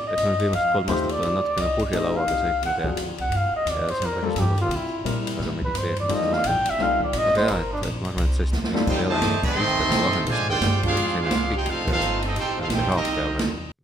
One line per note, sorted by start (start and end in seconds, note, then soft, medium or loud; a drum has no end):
0.00 0.16 A2 medium
0.08 0.56 D#5 loud
0.17 0.52 G2 loud
0.17 hi-hat pedal medium
0.17 ride medium
0.40 ride medium
0.53 0.87 F2 loud
0.53 0.76 F5 loud
0.53 ride medium
0.88 1.22 D#2 medium
0.88 1.07 A3 medium
0.88 1.08 C4 medium
0.88 1.07 D#4 medium
0.88 1.08 F4 medium
0.88 1.08 G4 medium
0.88 1.13 C5 loud
0.88 hi-hat pedal medium
0.88 ride medium
1.09 1.62 D5 loud
1.09 ride medium
1.23 1.57 D2 medium
1.23 ride medium
1.57 1.91 C2 loud
1.57 1.81 D#5 loud
1.57 hi-hat pedal medium
1.57 ride medium
1.79 ride medium
1.92 2.12 A1 loud
1.92 2.45 A3 medium
1.92 2.45 C4 medium
1.92 2.45 D#4 medium
1.92 2.45 G4 medium
1.92 2.45 A4 medium
1.92 2.18 D#5 medium
1.92 ride medium
2.14 2.63 F5 medium
2.14 muted upright bass stroke soft
2.26 2.61 C2 medium
2.26 hi-hat pedal medium
2.26 ride medium
2.62 2.95 D2 medium
2.62 2.78 F#5 loud
2.62 ride medium
2.84 2.96 F#3 medium
2.84 2.96 C4 medium
2.84 2.96 D4 medium
2.84 2.97 F4 medium
2.84 2.96 G#4 medium
2.84 kick medium
2.96 3.08 F2 loud
2.96 hi-hat pedal medium
2.96 ride medium
3.08 3.18 D2 medium
3.18 3.29 C2 medium
3.18 3.38 F#5 loud
3.18 ride soft
3.30 3.51 G2 loud
3.30 ride medium
3.37 3.55 F5 medium
3.52 muted upright bass stroke soft
3.56 3.71 D#5 loud
3.65 3.86 D#2 medium
3.65 hi-hat pedal medium
3.65 ride medium
3.70 3.92 D5 medium
3.86 4.07 C5 loud
3.86 muted upright bass stroke soft
3.86 ride medium
4.00 4.34 F2 loud
4.00 ride medium
4.06 4.27 A#4 loud
4.22 4.35 G3 medium
4.22 4.35 A#3 medium
4.22 4.35 D4 medium
4.22 4.35 F4 medium
4.22 4.35 A4 medium
4.22 4.41 A4 medium
4.36 4.68 G2 loud
4.36 4.59 G4 loud
4.36 hi-hat pedal medium
4.36 ride medium
4.58 4.77 F4 medium
4.58 ride medium
4.69 5.04 C3 medium
4.69 ride medium
4.76 5.08 E4 medium
5.05 5.39 A#2 medium
5.05 5.57 G3 medium
5.05 5.57 C4 medium
5.05 5.57 D4 medium
5.05 5.57 E4 medium
5.05 5.58 A#4 medium
5.05 hi-hat pedal medium
5.05 ride medium
5.27 ride medium
5.39 5.73 A2 loud
5.39 snare soft
5.62 5.79 B4 loud
5.62 kick medium
5.74 6.08 G2 loud
5.74 hi-hat pedal medium
5.74 ride medium
5.78 5.98 C5 loud
5.96 6.15 D5 loud
5.96 ride medium
6.09 6.43 F2 medium
6.09 6.29 G3 medium
6.09 6.29 C4 medium
6.09 6.29 D#4 medium
6.09 6.29 F4 medium
6.09 6.29 A4 medium
6.09 ride medium
6.13 6.35 D#5 medium
6.21 snare soft
6.33 6.48 F5 loud
6.33 snare medium
6.44 6.55 A#1 loud
6.44 6.72 G5 loud
6.44 hi-hat pedal medium
6.44 ride medium
6.55 6.66 A1 medium
6.65 6.78 F1 medium
6.65 ride medium
6.70 6.84 E5 loud
6.78 7.12 C2 medium
6.78 6.99 G3 medium
6.78 6.99 C4 medium
6.78 6.99 D#4 medium
6.78 6.99 F4 medium
6.78 6.99 A4 medium
6.78 snare soft
6.82 7.02 F5 loud
7.00 7.19 D5 loud
7.00 kick medium
7.13 7.47 A1 loud
7.13 hi-hat pedal medium
7.13 ride medium
7.17 7.37 D#5 loud
7.25 snare soft
7.35 7.54 C5 loud
7.35 snare medium
7.35 ride medium
7.47 7.81 G1 loud
7.47 ride medium
7.52 7.72 A#4 medium
7.73 7.80 D4 medium
7.81 8.16 A#1 medium
7.81 hi-hat pedal medium
7.81 ride medium
8.05 ride medium
8.16 8.51 C2 medium
8.16 ride medium
8.52 8.86 D2 loud
8.52 snare medium
8.52 hi-hat pedal medium
8.64 snare medium
8.74 9.19 G3 medium
8.74 9.20 C4 medium
8.74 9.20 D#4 medium
8.74 9.20 F4 medium
8.74 9.20 A4 medium
8.74 snare loud
8.87 9.20 F2 medium
8.87 8.97 C4 medium
8.87 8.97 D#4 medium
8.87 8.98 D#4 medium
8.87 8.97 G4 medium
8.87 8.98 A4 medium
8.87 8.98 C5 medium
8.87 8.98 G5 medium
8.87 kick medium
8.87 crash loud
9.08 9.41 C3 medium
9.08 9.41 D#3 medium
9.08 9.41 A3 loud
9.08 9.42 G4 medium
9.08 9.42 C5 medium
9.08 9.42 D#5 loud
9.08 9.42 A5 loud
9.21 9.42 G2 medium
9.21 snare medium
9.21 hi-hat pedal medium
9.21 ride medium
9.43 10.23 D#3 loud
9.43 10.23 A3 loud
9.43 10.22 C4 loud
9.43 10.23 A4 loud
9.43 10.23 D#5 loud
9.43 10.23 G5 loud
9.43 10.23 C6 loud
9.43 muted upright bass stroke soft
9.43 kick loud
9.43 crash medium
9.57 9.70 A2 loud
9.68 9.78 F2 medium
9.79 9.89 D#2 medium
9.90 10.24 C3 loud
9.90 snare medium
9.90 hi-hat pedal medium
9.90 ride medium
10.13 ride soft
10.25 10.37 A#2 loud
10.25 10.46 D3 medium
10.25 10.46 F3 medium
10.25 10.46 G#3 loud
10.25 10.47 C5 loud
10.25 10.48 D5 medium
10.25 ride medium
10.29 10.48 F4 medium
10.29 10.48 G#5 loud
10.37 10.48 G#2 medium
10.48 10.60 F2 medium
10.48 10.81 G#3 medium
10.48 10.80 D4 medium
10.48 10.82 F4 loud
10.48 10.81 G4 medium
10.48 10.81 C5 medium
10.48 10.81 D5 medium
10.48 10.81 G5 loud
10.61 10.95 G2 loud
10.61 snare medium
10.61 hi-hat pedal medium
10.61 ride medium
10.83 11.15 G#3 medium
10.83 11.15 D4 loud
10.83 11.16 D4 medium
10.83 11.15 F4 medium
10.83 11.16 G#4 loud
10.83 11.16 C5 medium
10.83 11.16 F5 medium
10.83 kick medium
10.83 ride medium
10.95 11.16 F2 loud
10.95 ride medium
11.16 11.50 G#3 medium
11.16 11.50 D4 medium
11.16 11.50 F4 medium
11.16 muted upright bass stroke soft
11.21 11.52 D4 medium
11.21 11.51 G#4 medium
11.21 11.52 C5 medium
11.21 11.51 F5 loud
11.30 11.64 C2 loud
11.30 snare medium
11.30 hi-hat pedal medium
11.30 ride medium
11.53 11.66 D#4 medium
11.53 11.65 G4 medium
11.53 11.66 G#4 medium
11.53 11.66 C5 medium
11.53 11.66 G5 loud
11.66 11.99 F1 loud
11.66 11.86 A3 medium
11.66 11.87 C4 medium
11.66 11.89 D#4 medium
11.66 11.87 F4 medium
11.66 11.89 A4 medium
11.66 11.89 C5 medium
11.66 11.89 F5 loud
11.66 ride medium
11.87 12.19 A3 medium
11.87 12.19 C4 medium
11.87 12.21 D#4 medium
11.87 12.20 F4 medium
11.87 12.21 A4 medium
11.87 12.21 C5 medium
11.87 12.21 F5 loud
11.87 kick loud
11.87 crash medium
12.00 12.33 G1 medium
12.00 hi-hat pedal medium
12.20 12.34 A3 medium
12.20 12.34 C4 medium
12.20 12.34 D#4 medium
12.20 ride medium
12.25 12.36 C4 medium
12.25 12.37 G4 medium
12.25 12.37 A4 medium
12.25 12.37 D#5 medium
12.34 12.68 A1 medium
12.34 12.56 C4 medium
12.34 12.56 D#4 medium
12.34 12.55 G4 medium
12.34 ride medium
12.39 12.57 D#4 medium
12.39 12.57 A4 medium
12.39 12.57 C5 medium
12.39 12.58 G5 loud
12.57 12.63 A3 medium
12.57 12.63 C4 medium
12.57 12.63 F4 medium
12.62 12.66 D#4 medium
12.62 12.67 A4 medium
12.62 12.66 C5 medium
12.62 12.67 F5 medium
12.69 12.89 A#1 loud
12.69 12.90 C4 medium
12.69 12.90 D#4 medium
12.69 12.90 G4 medium
12.69 snare medium
12.69 hi-hat pedal medium
12.69 ride medium
12.74 12.92 D#4 medium
12.74 12.92 A4 medium
12.74 12.92 C5 medium
12.74 12.92 G5 loud
12.91 13.36 G3 medium
12.91 13.36 A#3 medium
12.91 13.36 D#4 medium
12.91 muted upright bass stroke soft
12.91 ride medium
12.96 13.38 C4 medium
12.96 13.38 G4 medium
12.96 13.38 A#4 medium
12.96 13.38 D#5 medium
13.04 13.37 C2 medium
13.04 ride medium
13.38 13.72 D#2 medium
13.38 snare medium
13.38 hi-hat pedal medium
13.38 ride medium